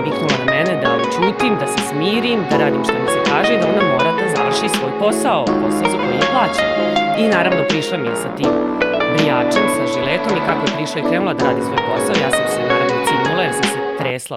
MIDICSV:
0, 0, Header, 1, 6, 480
1, 0, Start_track
1, 0, Tempo, 740741
1, 1626, Time_signature, 4, 2, 24, 8
1, 9141, End_track
2, 0, Start_track
2, 0, Title_t, "Clean electric guitar"
2, 0, Program_c, 0, 27
2, 0, Note_on_c, 0, 70, 98
2, 75, Note_off_c, 0, 70, 0
2, 75, Note_on_c, 0, 73, 98
2, 197, Note_off_c, 0, 73, 0
2, 197, Note_on_c, 0, 71, 95
2, 310, Note_off_c, 0, 71, 0
2, 312, Note_on_c, 0, 75, 98
2, 550, Note_off_c, 0, 75, 0
2, 552, Note_on_c, 0, 73, 94
2, 634, Note_off_c, 0, 73, 0
2, 642, Note_on_c, 0, 73, 76
2, 674, Note_off_c, 0, 73, 0
2, 674, Note_on_c, 0, 71, 97
2, 790, Note_off_c, 0, 71, 0
2, 793, Note_on_c, 0, 70, 91
2, 825, Note_off_c, 0, 70, 0
2, 910, Note_on_c, 0, 68, 84
2, 1362, Note_off_c, 0, 68, 0
2, 1871, Note_on_c, 0, 69, 95
2, 1992, Note_off_c, 0, 69, 0
2, 1995, Note_on_c, 0, 73, 101
2, 2113, Note_off_c, 0, 73, 0
2, 2113, Note_on_c, 0, 71, 100
2, 2226, Note_off_c, 0, 71, 0
2, 2229, Note_on_c, 0, 75, 96
2, 2463, Note_off_c, 0, 75, 0
2, 2465, Note_on_c, 0, 73, 98
2, 2584, Note_off_c, 0, 73, 0
2, 2587, Note_on_c, 0, 71, 99
2, 2709, Note_on_c, 0, 69, 88
2, 2710, Note_off_c, 0, 71, 0
2, 2819, Note_off_c, 0, 69, 0
2, 2831, Note_on_c, 0, 68, 82
2, 3283, Note_off_c, 0, 68, 0
2, 3791, Note_on_c, 0, 70, 84
2, 3880, Note_off_c, 0, 70, 0
2, 3882, Note_on_c, 0, 71, 63
2, 3908, Note_off_c, 0, 71, 0
2, 3908, Note_on_c, 0, 72, 92
2, 4026, Note_off_c, 0, 72, 0
2, 4028, Note_on_c, 0, 73, 94
2, 4265, Note_off_c, 0, 73, 0
2, 4267, Note_on_c, 0, 75, 102
2, 4508, Note_off_c, 0, 75, 0
2, 4511, Note_on_c, 0, 77, 115
2, 4630, Note_off_c, 0, 77, 0
2, 4630, Note_on_c, 0, 75, 108
2, 4871, Note_on_c, 0, 73, 94
2, 4875, Note_off_c, 0, 75, 0
2, 4996, Note_off_c, 0, 73, 0
2, 4996, Note_on_c, 0, 70, 83
2, 5351, Note_off_c, 0, 70, 0
2, 5713, Note_on_c, 0, 71, 99
2, 5786, Note_off_c, 0, 71, 0
2, 5790, Note_on_c, 0, 76, 82
2, 5831, Note_off_c, 0, 76, 0
2, 5835, Note_on_c, 0, 74, 107
2, 6193, Note_off_c, 0, 74, 0
2, 6196, Note_on_c, 0, 73, 101
2, 7125, Note_off_c, 0, 73, 0
2, 7631, Note_on_c, 0, 70, 95
2, 7752, Note_off_c, 0, 70, 0
2, 7752, Note_on_c, 0, 73, 101
2, 7867, Note_off_c, 0, 73, 0
2, 7867, Note_on_c, 0, 71, 102
2, 7988, Note_off_c, 0, 71, 0
2, 7991, Note_on_c, 0, 75, 96
2, 8228, Note_off_c, 0, 75, 0
2, 8231, Note_on_c, 0, 73, 95
2, 8354, Note_off_c, 0, 73, 0
2, 8354, Note_on_c, 0, 71, 99
2, 8468, Note_off_c, 0, 71, 0
2, 8470, Note_on_c, 0, 70, 90
2, 8591, Note_on_c, 0, 68, 84
2, 8592, Note_off_c, 0, 70, 0
2, 9043, Note_off_c, 0, 68, 0
2, 9141, End_track
3, 0, Start_track
3, 0, Title_t, "FM electric piano"
3, 0, Program_c, 1, 5
3, 0, Control_c, 1, 64, 127
3, 0, Note_on_c, 1, 46, 117
3, 0, Note_on_c, 1, 61, 109
3, 0, Note_on_c, 1, 66, 103
3, 0, Note_on_c, 1, 68, 106
3, 0, Note_on_c, 1, 71, 127
3, 63, Note_on_c, 1, 58, 77
3, 68, Note_off_c, 1, 61, 0
3, 68, Note_on_c, 1, 61, 70
3, 72, Note_off_c, 1, 66, 0
3, 72, Note_on_c, 1, 66, 69
3, 77, Note_off_c, 1, 68, 0
3, 77, Note_on_c, 1, 68, 68
3, 82, Note_off_c, 1, 71, 0
3, 82, Note_on_c, 1, 71, 66
3, 116, Note_off_c, 1, 71, 0
3, 123, Note_on_c, 1, 73, 83
3, 451, Note_off_c, 1, 58, 0
3, 453, Note_off_c, 1, 61, 0
3, 456, Note_off_c, 1, 66, 0
3, 458, Note_off_c, 1, 68, 0
3, 481, Note_off_c, 1, 73, 0
3, 545, Note_on_c, 1, 58, 78
3, 550, Note_on_c, 1, 61, 73
3, 555, Note_on_c, 1, 66, 72
3, 559, Note_on_c, 1, 68, 73
3, 563, Note_on_c, 1, 70, 85
3, 1318, Note_off_c, 1, 58, 0
3, 1321, Note_off_c, 1, 61, 0
3, 1323, Note_off_c, 1, 66, 0
3, 1325, Note_off_c, 1, 68, 0
3, 1327, Note_off_c, 1, 70, 0
3, 1623, Note_on_c, 1, 57, 116
3, 1627, Note_on_c, 1, 64, 105
3, 1632, Note_on_c, 1, 66, 101
3, 1636, Control_c, 1, 64, 0
3, 1638, Note_on_c, 1, 68, 108
3, 1640, Note_off_c, 1, 46, 0
3, 1643, Note_on_c, 1, 71, 126
3, 1753, Control_c, 1, 64, 127
3, 2204, Note_off_c, 1, 57, 0
3, 2206, Note_off_c, 1, 64, 0
3, 2209, Note_off_c, 1, 66, 0
3, 2212, Note_off_c, 1, 68, 0
3, 2214, Note_off_c, 1, 71, 0
3, 2343, Note_on_c, 1, 57, 81
3, 2347, Note_on_c, 1, 64, 69
3, 2353, Note_on_c, 1, 66, 69
3, 2359, Note_on_c, 1, 68, 70
3, 2362, Note_on_c, 1, 71, 81
3, 2441, Note_off_c, 1, 57, 0
3, 2443, Note_off_c, 1, 64, 0
3, 2446, Note_off_c, 1, 66, 0
3, 2449, Note_off_c, 1, 68, 0
3, 2451, Note_off_c, 1, 71, 0
3, 2464, Note_on_c, 1, 57, 73
3, 2469, Note_on_c, 1, 64, 63
3, 2473, Note_on_c, 1, 66, 65
3, 2479, Note_on_c, 1, 68, 64
3, 2484, Note_on_c, 1, 72, 66
3, 2517, Note_off_c, 1, 72, 0
3, 2525, Note_on_c, 1, 73, 80
3, 3141, Note_off_c, 1, 57, 0
3, 3144, Note_off_c, 1, 64, 0
3, 3146, Note_off_c, 1, 66, 0
3, 3149, Note_off_c, 1, 68, 0
3, 3172, Note_off_c, 1, 73, 0
3, 3301, Note_on_c, 1, 57, 76
3, 3305, Note_on_c, 1, 64, 70
3, 3309, Note_on_c, 1, 66, 68
3, 3315, Note_on_c, 1, 68, 71
3, 3320, Note_on_c, 1, 73, 82
3, 3497, Note_off_c, 1, 57, 0
3, 3499, Note_off_c, 1, 64, 0
3, 3501, Note_off_c, 1, 66, 0
3, 3504, Note_off_c, 1, 68, 0
3, 3506, Note_off_c, 1, 73, 0
3, 3537, Note_on_c, 1, 56, 110
3, 3544, Note_on_c, 1, 63, 114
3, 3548, Note_on_c, 1, 65, 112
3, 3551, Note_on_c, 1, 66, 114
3, 3555, Control_c, 1, 64, 0
3, 3556, Note_on_c, 1, 73, 127
3, 3666, Control_c, 1, 64, 127
3, 3831, Note_off_c, 1, 56, 0
3, 3835, Note_off_c, 1, 63, 0
3, 3837, Note_off_c, 1, 65, 0
3, 3838, Note_off_c, 1, 66, 0
3, 3841, Note_off_c, 1, 73, 0
3, 3901, Note_on_c, 1, 56, 75
3, 3906, Note_on_c, 1, 63, 72
3, 3911, Note_on_c, 1, 65, 72
3, 3915, Note_on_c, 1, 66, 75
3, 3920, Note_on_c, 1, 73, 82
3, 4290, Note_off_c, 1, 56, 0
3, 4292, Note_off_c, 1, 63, 0
3, 4295, Note_off_c, 1, 65, 0
3, 4297, Note_off_c, 1, 66, 0
3, 4300, Note_off_c, 1, 73, 0
3, 4382, Note_on_c, 1, 56, 75
3, 4387, Note_on_c, 1, 63, 72
3, 4391, Note_on_c, 1, 65, 74
3, 4397, Note_on_c, 1, 66, 70
3, 4402, Note_on_c, 1, 72, 92
3, 5157, Note_off_c, 1, 56, 0
3, 5159, Note_off_c, 1, 63, 0
3, 5162, Note_off_c, 1, 65, 0
3, 5164, Note_off_c, 1, 66, 0
3, 5167, Note_off_c, 1, 72, 0
3, 5462, Note_on_c, 1, 59, 121
3, 5467, Note_on_c, 1, 62, 108
3, 5472, Note_on_c, 1, 64, 107
3, 5474, Control_c, 1, 64, 0
3, 5476, Note_on_c, 1, 69, 113
3, 5482, Note_on_c, 1, 74, 127
3, 5579, Control_c, 1, 64, 127
3, 6044, Note_off_c, 1, 59, 0
3, 6046, Note_off_c, 1, 62, 0
3, 6049, Note_off_c, 1, 64, 0
3, 6051, Note_off_c, 1, 69, 0
3, 6054, Note_off_c, 1, 74, 0
3, 6182, Note_on_c, 1, 59, 82
3, 6188, Note_on_c, 1, 62, 74
3, 6192, Note_on_c, 1, 64, 69
3, 6195, Note_on_c, 1, 69, 73
3, 6201, Note_on_c, 1, 74, 87
3, 6281, Note_off_c, 1, 59, 0
3, 6284, Note_off_c, 1, 62, 0
3, 6286, Note_off_c, 1, 64, 0
3, 6287, Note_off_c, 1, 69, 0
3, 6290, Note_off_c, 1, 74, 0
3, 6303, Note_on_c, 1, 59, 69
3, 6307, Note_on_c, 1, 62, 66
3, 6311, Note_on_c, 1, 64, 68
3, 6317, Note_on_c, 1, 69, 64
3, 6322, Note_on_c, 1, 73, 74
3, 6981, Note_off_c, 1, 59, 0
3, 6983, Note_off_c, 1, 62, 0
3, 6985, Note_off_c, 1, 64, 0
3, 6988, Note_off_c, 1, 69, 0
3, 6990, Note_off_c, 1, 73, 0
3, 7144, Note_on_c, 1, 59, 89
3, 7149, Note_on_c, 1, 62, 86
3, 7152, Note_on_c, 1, 64, 84
3, 7158, Note_on_c, 1, 69, 83
3, 7162, Note_on_c, 1, 74, 101
3, 7338, Note_off_c, 1, 59, 0
3, 7341, Note_off_c, 1, 62, 0
3, 7343, Note_off_c, 1, 64, 0
3, 7345, Note_off_c, 1, 69, 0
3, 7347, Note_off_c, 1, 74, 0
3, 7381, Note_on_c, 1, 46, 117
3, 7386, Note_on_c, 1, 61, 110
3, 7390, Note_on_c, 1, 66, 105
3, 7394, Control_c, 1, 64, 0
3, 7395, Note_on_c, 1, 68, 107
3, 7401, Note_on_c, 1, 71, 127
3, 7525, Control_c, 1, 64, 127
3, 7674, Note_off_c, 1, 46, 0
3, 7676, Note_off_c, 1, 61, 0
3, 7678, Note_off_c, 1, 66, 0
3, 7680, Note_off_c, 1, 68, 0
3, 7683, Note_off_c, 1, 71, 0
3, 7741, Note_on_c, 1, 58, 77
3, 7747, Note_on_c, 1, 61, 73
3, 7752, Note_on_c, 1, 66, 70
3, 7756, Note_on_c, 1, 68, 74
3, 7761, Note_on_c, 1, 70, 88
3, 8130, Note_off_c, 1, 58, 0
3, 8133, Note_off_c, 1, 61, 0
3, 8135, Note_off_c, 1, 66, 0
3, 8137, Note_off_c, 1, 68, 0
3, 8140, Note_off_c, 1, 70, 0
3, 8222, Note_on_c, 1, 46, 76
3, 8227, Note_on_c, 1, 61, 75
3, 8232, Note_on_c, 1, 66, 71
3, 8236, Note_on_c, 1, 68, 74
3, 8242, Note_on_c, 1, 71, 86
3, 8997, Note_off_c, 1, 46, 0
3, 8999, Note_off_c, 1, 61, 0
3, 9002, Note_off_c, 1, 66, 0
3, 9004, Note_off_c, 1, 68, 0
3, 9007, Note_off_c, 1, 71, 0
3, 9141, End_track
4, 0, Start_track
4, 0, Title_t, "String section"
4, 0, Program_c, 2, 48
4, 0, Note_on_c, 2, 49, 88
4, 0, Note_on_c, 2, 56, 78
4, 0, Note_on_c, 2, 61, 81
4, 0, Note_on_c, 2, 66, 91
4, 0, Note_on_c, 2, 68, 82
4, 1606, Note_off_c, 2, 49, 0
4, 1607, Note_off_c, 2, 56, 0
4, 1627, Note_on_c, 2, 52, 92
4, 1628, Note_on_c, 2, 57, 80
4, 3520, Note_off_c, 2, 61, 0
4, 3520, Note_off_c, 2, 66, 0
4, 3527, Note_off_c, 2, 52, 0
4, 3528, Note_off_c, 2, 57, 0
4, 3543, Note_on_c, 2, 61, 77
4, 3543, Note_on_c, 2, 77, 99
4, 3544, Note_on_c, 2, 51, 85
4, 3544, Note_on_c, 2, 54, 78
4, 5440, Note_off_c, 2, 68, 0
4, 5445, Note_off_c, 2, 61, 0
4, 5446, Note_off_c, 2, 51, 0
4, 5446, Note_off_c, 2, 54, 0
4, 5446, Note_off_c, 2, 77, 0
4, 5464, Note_on_c, 2, 50, 84
4, 5464, Note_on_c, 2, 59, 77
4, 5464, Note_on_c, 2, 64, 93
4, 5465, Note_on_c, 2, 57, 85
4, 5465, Note_on_c, 2, 62, 78
4, 7366, Note_off_c, 2, 50, 0
4, 7366, Note_off_c, 2, 59, 0
4, 7366, Note_off_c, 2, 62, 0
4, 7366, Note_off_c, 2, 64, 0
4, 7367, Note_off_c, 2, 57, 0
4, 7388, Note_on_c, 2, 49, 82
4, 7388, Note_on_c, 2, 56, 77
4, 7388, Note_on_c, 2, 61, 80
4, 7388, Note_on_c, 2, 66, 98
4, 7388, Note_on_c, 2, 68, 80
4, 9141, Note_off_c, 2, 49, 0
4, 9141, Note_off_c, 2, 56, 0
4, 9141, Note_off_c, 2, 61, 0
4, 9141, Note_off_c, 2, 66, 0
4, 9141, Note_off_c, 2, 68, 0
4, 9141, End_track
5, 0, Start_track
5, 0, Title_t, "Analog synth bass"
5, 0, Program_c, 3, 38
5, 0, Note_on_c, 3, 32, 104
5, 521, Note_off_c, 3, 32, 0
5, 907, Note_on_c, 3, 30, 96
5, 1106, Note_off_c, 3, 30, 0
5, 1388, Note_on_c, 3, 29, 95
5, 1586, Note_off_c, 3, 29, 0
5, 1629, Note_on_c, 3, 30, 104
5, 2442, Note_off_c, 3, 30, 0
5, 2828, Note_on_c, 3, 33, 93
5, 3026, Note_off_c, 3, 33, 0
5, 3544, Note_on_c, 3, 39, 102
5, 4359, Note_off_c, 3, 39, 0
5, 4747, Note_on_c, 3, 37, 95
5, 4946, Note_off_c, 3, 37, 0
5, 5227, Note_on_c, 3, 34, 88
5, 5425, Note_off_c, 3, 34, 0
5, 5466, Note_on_c, 3, 35, 109
5, 6280, Note_off_c, 3, 35, 0
5, 6669, Note_on_c, 3, 38, 95
5, 6867, Note_off_c, 3, 38, 0
5, 7387, Note_on_c, 3, 32, 108
5, 8201, Note_off_c, 3, 32, 0
5, 8587, Note_on_c, 3, 30, 99
5, 8786, Note_off_c, 3, 30, 0
5, 9070, Note_on_c, 3, 29, 97
5, 9141, Note_off_c, 3, 29, 0
5, 9141, End_track
6, 0, Start_track
6, 0, Title_t, "Drums"
6, 186, Note_on_c, 9, 42, 74
6, 193, Note_on_c, 9, 38, 113
6, 250, Note_off_c, 9, 42, 0
6, 257, Note_off_c, 9, 38, 0
6, 426, Note_on_c, 9, 42, 66
6, 491, Note_off_c, 9, 42, 0
6, 671, Note_on_c, 9, 42, 62
6, 736, Note_off_c, 9, 42, 0
6, 904, Note_on_c, 9, 42, 69
6, 907, Note_on_c, 9, 36, 103
6, 969, Note_off_c, 9, 42, 0
6, 972, Note_off_c, 9, 36, 0
6, 1148, Note_on_c, 9, 42, 76
6, 1152, Note_on_c, 9, 38, 119
6, 1213, Note_off_c, 9, 42, 0
6, 1217, Note_off_c, 9, 38, 0
6, 1626, Note_on_c, 9, 42, 73
6, 1627, Note_on_c, 9, 36, 112
6, 1691, Note_off_c, 9, 42, 0
6, 1692, Note_off_c, 9, 36, 0
6, 2106, Note_on_c, 9, 42, 69
6, 2113, Note_on_c, 9, 38, 115
6, 2171, Note_off_c, 9, 42, 0
6, 2178, Note_off_c, 9, 38, 0
6, 2346, Note_on_c, 9, 42, 64
6, 2411, Note_off_c, 9, 42, 0
6, 2468, Note_on_c, 9, 36, 96
6, 2533, Note_off_c, 9, 36, 0
6, 2590, Note_on_c, 9, 42, 62
6, 2655, Note_off_c, 9, 42, 0
6, 2823, Note_on_c, 9, 42, 73
6, 2888, Note_off_c, 9, 42, 0
6, 3067, Note_on_c, 9, 42, 73
6, 3070, Note_on_c, 9, 38, 116
6, 3132, Note_off_c, 9, 42, 0
6, 3135, Note_off_c, 9, 38, 0
6, 3424, Note_on_c, 9, 36, 96
6, 3489, Note_off_c, 9, 36, 0
6, 3543, Note_on_c, 9, 42, 78
6, 3544, Note_on_c, 9, 36, 123
6, 3608, Note_off_c, 9, 42, 0
6, 3609, Note_off_c, 9, 36, 0
6, 4024, Note_on_c, 9, 42, 67
6, 4031, Note_on_c, 9, 38, 111
6, 4089, Note_off_c, 9, 42, 0
6, 4096, Note_off_c, 9, 38, 0
6, 4266, Note_on_c, 9, 42, 65
6, 4331, Note_off_c, 9, 42, 0
6, 4511, Note_on_c, 9, 42, 68
6, 4576, Note_off_c, 9, 42, 0
6, 4743, Note_on_c, 9, 42, 70
6, 4746, Note_on_c, 9, 36, 108
6, 4808, Note_off_c, 9, 42, 0
6, 4811, Note_off_c, 9, 36, 0
6, 4986, Note_on_c, 9, 42, 76
6, 4989, Note_on_c, 9, 38, 116
6, 5050, Note_off_c, 9, 42, 0
6, 5054, Note_off_c, 9, 38, 0
6, 5466, Note_on_c, 9, 36, 123
6, 5467, Note_on_c, 9, 42, 77
6, 5531, Note_off_c, 9, 36, 0
6, 5531, Note_off_c, 9, 42, 0
6, 5834, Note_on_c, 9, 37, 72
6, 5898, Note_off_c, 9, 37, 0
6, 5947, Note_on_c, 9, 42, 70
6, 5954, Note_on_c, 9, 38, 108
6, 6011, Note_off_c, 9, 42, 0
6, 6018, Note_off_c, 9, 38, 0
6, 6188, Note_on_c, 9, 42, 65
6, 6253, Note_off_c, 9, 42, 0
6, 6310, Note_on_c, 9, 36, 100
6, 6374, Note_off_c, 9, 36, 0
6, 6435, Note_on_c, 9, 42, 66
6, 6500, Note_off_c, 9, 42, 0
6, 6668, Note_on_c, 9, 42, 70
6, 6733, Note_off_c, 9, 42, 0
6, 6796, Note_on_c, 9, 37, 97
6, 6861, Note_off_c, 9, 37, 0
6, 6911, Note_on_c, 9, 42, 71
6, 6914, Note_on_c, 9, 38, 123
6, 6976, Note_off_c, 9, 42, 0
6, 6979, Note_off_c, 9, 38, 0
6, 7266, Note_on_c, 9, 36, 95
6, 7331, Note_off_c, 9, 36, 0
6, 7385, Note_on_c, 9, 42, 75
6, 7386, Note_on_c, 9, 36, 115
6, 7449, Note_off_c, 9, 42, 0
6, 7451, Note_off_c, 9, 36, 0
6, 7867, Note_on_c, 9, 42, 71
6, 7874, Note_on_c, 9, 38, 112
6, 7931, Note_off_c, 9, 42, 0
6, 7939, Note_off_c, 9, 38, 0
6, 8107, Note_on_c, 9, 42, 70
6, 8172, Note_off_c, 9, 42, 0
6, 8351, Note_on_c, 9, 42, 69
6, 8416, Note_off_c, 9, 42, 0
6, 8585, Note_on_c, 9, 42, 69
6, 8587, Note_on_c, 9, 36, 104
6, 8650, Note_off_c, 9, 42, 0
6, 8652, Note_off_c, 9, 36, 0
6, 8830, Note_on_c, 9, 42, 73
6, 8833, Note_on_c, 9, 38, 118
6, 8895, Note_off_c, 9, 42, 0
6, 8898, Note_off_c, 9, 38, 0
6, 9141, End_track
0, 0, End_of_file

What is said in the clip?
viknula na mene da učutim, da se smirim, da radim šta mi se kaže i da ona mora da završi svoj posao, posao za koji je plaćena. I naravno prišla mi je sa tim brijačem, sa žiletom i kako je prišla i krenula da radi svoj posao, ja sam se naravno cimnula jer sam se tresla